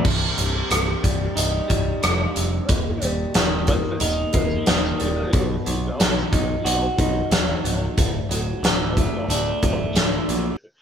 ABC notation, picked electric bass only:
X:1
M:4/4
L:1/8
Q:1/4=91
K:Cdor
V:1 name="Picked electric bass" clef=bass
C,,, C,,, C,,, C,,, C,,, C,,, F,,, F,,, | E,,, E,,, E,,,2 E,,, E,,, E,,, E,,, | =B,,, B,,, B,,, B,,, B,,, B,,, ^D,,, _D,,, | D,,, D,,, D,,,2 D,,, D,,, D,,, B,,, |]